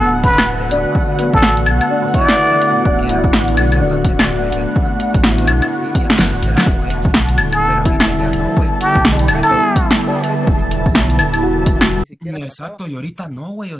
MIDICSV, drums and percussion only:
0, 0, Header, 1, 2, 480
1, 0, Start_track
1, 0, Tempo, 476190
1, 958, Time_signature, 4, 2, 24, 8
1, 12135, End_track
2, 0, Start_track
2, 0, Title_t, "Drums"
2, 237, Note_on_c, 9, 36, 103
2, 238, Note_on_c, 9, 42, 51
2, 338, Note_off_c, 9, 36, 0
2, 339, Note_off_c, 9, 42, 0
2, 386, Note_on_c, 9, 40, 98
2, 386, Note_on_c, 9, 75, 59
2, 486, Note_off_c, 9, 40, 0
2, 486, Note_off_c, 9, 75, 0
2, 717, Note_on_c, 9, 42, 50
2, 818, Note_off_c, 9, 42, 0
2, 958, Note_on_c, 9, 36, 105
2, 1059, Note_off_c, 9, 36, 0
2, 1198, Note_on_c, 9, 42, 52
2, 1299, Note_off_c, 9, 42, 0
2, 1347, Note_on_c, 9, 36, 100
2, 1437, Note_on_c, 9, 40, 95
2, 1447, Note_off_c, 9, 36, 0
2, 1537, Note_off_c, 9, 40, 0
2, 1584, Note_on_c, 9, 42, 26
2, 1676, Note_off_c, 9, 42, 0
2, 1676, Note_on_c, 9, 42, 49
2, 1676, Note_on_c, 9, 75, 61
2, 1777, Note_off_c, 9, 42, 0
2, 1777, Note_off_c, 9, 75, 0
2, 1824, Note_on_c, 9, 42, 28
2, 1824, Note_on_c, 9, 75, 35
2, 1925, Note_off_c, 9, 42, 0
2, 1925, Note_off_c, 9, 75, 0
2, 2157, Note_on_c, 9, 42, 51
2, 2158, Note_on_c, 9, 36, 99
2, 2258, Note_off_c, 9, 42, 0
2, 2259, Note_off_c, 9, 36, 0
2, 2303, Note_on_c, 9, 40, 97
2, 2404, Note_off_c, 9, 40, 0
2, 2637, Note_on_c, 9, 42, 49
2, 2737, Note_off_c, 9, 42, 0
2, 2877, Note_on_c, 9, 36, 105
2, 2978, Note_off_c, 9, 36, 0
2, 3119, Note_on_c, 9, 42, 51
2, 3220, Note_off_c, 9, 42, 0
2, 3266, Note_on_c, 9, 36, 96
2, 3358, Note_on_c, 9, 40, 98
2, 3366, Note_off_c, 9, 36, 0
2, 3459, Note_off_c, 9, 40, 0
2, 3508, Note_on_c, 9, 42, 29
2, 3600, Note_off_c, 9, 42, 0
2, 3600, Note_on_c, 9, 42, 51
2, 3600, Note_on_c, 9, 75, 64
2, 3701, Note_off_c, 9, 42, 0
2, 3701, Note_off_c, 9, 75, 0
2, 3749, Note_on_c, 9, 42, 29
2, 3749, Note_on_c, 9, 75, 36
2, 3850, Note_off_c, 9, 42, 0
2, 3850, Note_off_c, 9, 75, 0
2, 4077, Note_on_c, 9, 36, 92
2, 4078, Note_on_c, 9, 42, 52
2, 4178, Note_off_c, 9, 36, 0
2, 4179, Note_off_c, 9, 42, 0
2, 4225, Note_on_c, 9, 40, 94
2, 4225, Note_on_c, 9, 75, 65
2, 4326, Note_off_c, 9, 40, 0
2, 4326, Note_off_c, 9, 75, 0
2, 4560, Note_on_c, 9, 42, 52
2, 4661, Note_off_c, 9, 42, 0
2, 4797, Note_on_c, 9, 36, 107
2, 4898, Note_off_c, 9, 36, 0
2, 5039, Note_on_c, 9, 42, 55
2, 5140, Note_off_c, 9, 42, 0
2, 5185, Note_on_c, 9, 36, 98
2, 5186, Note_on_c, 9, 42, 30
2, 5277, Note_on_c, 9, 40, 96
2, 5286, Note_off_c, 9, 36, 0
2, 5286, Note_off_c, 9, 42, 0
2, 5378, Note_off_c, 9, 40, 0
2, 5427, Note_on_c, 9, 42, 29
2, 5518, Note_off_c, 9, 42, 0
2, 5518, Note_on_c, 9, 42, 52
2, 5518, Note_on_c, 9, 75, 63
2, 5619, Note_off_c, 9, 42, 0
2, 5619, Note_off_c, 9, 75, 0
2, 5666, Note_on_c, 9, 42, 30
2, 5666, Note_on_c, 9, 75, 38
2, 5767, Note_off_c, 9, 42, 0
2, 5767, Note_off_c, 9, 75, 0
2, 5997, Note_on_c, 9, 36, 94
2, 5999, Note_on_c, 9, 42, 52
2, 6098, Note_off_c, 9, 36, 0
2, 6099, Note_off_c, 9, 42, 0
2, 6147, Note_on_c, 9, 40, 99
2, 6237, Note_on_c, 9, 38, 103
2, 6248, Note_off_c, 9, 40, 0
2, 6337, Note_off_c, 9, 38, 0
2, 6478, Note_on_c, 9, 42, 53
2, 6578, Note_off_c, 9, 42, 0
2, 6629, Note_on_c, 9, 38, 75
2, 6629, Note_on_c, 9, 75, 35
2, 6718, Note_on_c, 9, 36, 111
2, 6730, Note_off_c, 9, 38, 0
2, 6730, Note_off_c, 9, 75, 0
2, 6819, Note_off_c, 9, 36, 0
2, 6958, Note_on_c, 9, 42, 56
2, 7059, Note_off_c, 9, 42, 0
2, 7106, Note_on_c, 9, 36, 106
2, 7197, Note_on_c, 9, 40, 102
2, 7207, Note_off_c, 9, 36, 0
2, 7298, Note_off_c, 9, 40, 0
2, 7344, Note_on_c, 9, 42, 32
2, 7436, Note_off_c, 9, 42, 0
2, 7436, Note_on_c, 9, 42, 54
2, 7436, Note_on_c, 9, 75, 62
2, 7537, Note_off_c, 9, 42, 0
2, 7537, Note_off_c, 9, 75, 0
2, 7585, Note_on_c, 9, 42, 31
2, 7585, Note_on_c, 9, 75, 36
2, 7685, Note_off_c, 9, 42, 0
2, 7685, Note_off_c, 9, 75, 0
2, 7917, Note_on_c, 9, 36, 99
2, 7917, Note_on_c, 9, 42, 56
2, 8018, Note_off_c, 9, 36, 0
2, 8018, Note_off_c, 9, 42, 0
2, 8065, Note_on_c, 9, 40, 102
2, 8065, Note_on_c, 9, 75, 65
2, 8166, Note_off_c, 9, 40, 0
2, 8166, Note_off_c, 9, 75, 0
2, 8399, Note_on_c, 9, 42, 56
2, 8500, Note_off_c, 9, 42, 0
2, 8636, Note_on_c, 9, 36, 118
2, 8737, Note_off_c, 9, 36, 0
2, 8878, Note_on_c, 9, 42, 55
2, 8979, Note_off_c, 9, 42, 0
2, 9025, Note_on_c, 9, 36, 105
2, 9120, Note_on_c, 9, 40, 109
2, 9126, Note_off_c, 9, 36, 0
2, 9220, Note_off_c, 9, 40, 0
2, 9266, Note_on_c, 9, 42, 32
2, 9357, Note_off_c, 9, 42, 0
2, 9357, Note_on_c, 9, 42, 54
2, 9357, Note_on_c, 9, 75, 62
2, 9458, Note_off_c, 9, 42, 0
2, 9458, Note_off_c, 9, 75, 0
2, 9507, Note_on_c, 9, 42, 32
2, 9507, Note_on_c, 9, 75, 35
2, 9607, Note_off_c, 9, 42, 0
2, 9607, Note_off_c, 9, 75, 0
2, 9836, Note_on_c, 9, 36, 106
2, 9839, Note_on_c, 9, 42, 56
2, 9937, Note_off_c, 9, 36, 0
2, 9939, Note_off_c, 9, 42, 0
2, 9986, Note_on_c, 9, 40, 104
2, 10087, Note_off_c, 9, 40, 0
2, 10319, Note_on_c, 9, 42, 55
2, 10420, Note_off_c, 9, 42, 0
2, 10557, Note_on_c, 9, 36, 120
2, 10658, Note_off_c, 9, 36, 0
2, 10799, Note_on_c, 9, 42, 54
2, 10900, Note_off_c, 9, 42, 0
2, 10946, Note_on_c, 9, 36, 105
2, 11037, Note_on_c, 9, 40, 105
2, 11047, Note_off_c, 9, 36, 0
2, 11137, Note_off_c, 9, 40, 0
2, 11188, Note_on_c, 9, 42, 31
2, 11278, Note_off_c, 9, 42, 0
2, 11278, Note_on_c, 9, 42, 53
2, 11278, Note_on_c, 9, 75, 60
2, 11379, Note_off_c, 9, 42, 0
2, 11379, Note_off_c, 9, 75, 0
2, 11426, Note_on_c, 9, 42, 30
2, 11426, Note_on_c, 9, 75, 33
2, 11527, Note_off_c, 9, 42, 0
2, 11527, Note_off_c, 9, 75, 0
2, 11756, Note_on_c, 9, 42, 55
2, 11758, Note_on_c, 9, 36, 107
2, 11857, Note_off_c, 9, 42, 0
2, 11859, Note_off_c, 9, 36, 0
2, 11905, Note_on_c, 9, 40, 108
2, 11905, Note_on_c, 9, 75, 60
2, 12006, Note_off_c, 9, 40, 0
2, 12006, Note_off_c, 9, 75, 0
2, 12135, End_track
0, 0, End_of_file